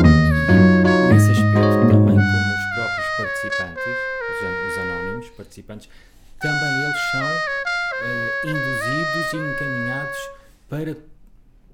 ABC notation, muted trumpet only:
X:1
M:4/4
L:1/16
Q:"Swing 16ths" 1/4=113
K:Abmix
V:1 name="Muted trumpet"
e2 d4 d2 e6 z2 | g4 f2 e2 d2 d2 c3 B- | B6- B z8 z | g4 f2 e2 d f2 c d3 c |
d2 e4 d8 z2 |]